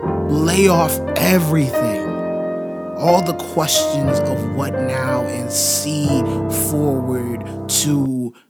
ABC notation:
X:1
M:4/4
L:1/8
Q:"Swing" 1/4=59
K:Fmix
V:1 name="Grand piano"
z [Cc] [Dd] [Ee]3 [Ff] [Ee] | [Dd] [Cc] [Dd]2 [=E=e]3 z |]
V:2 name="Grand piano" clef=bass
[F,,E,G,A,F]4 [F,A,CE]4 | [G,,D,F,B,]4 [C,,G,,=E,A,B,D]4 |]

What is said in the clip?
lay off everything, all the questions of what now, and see forward to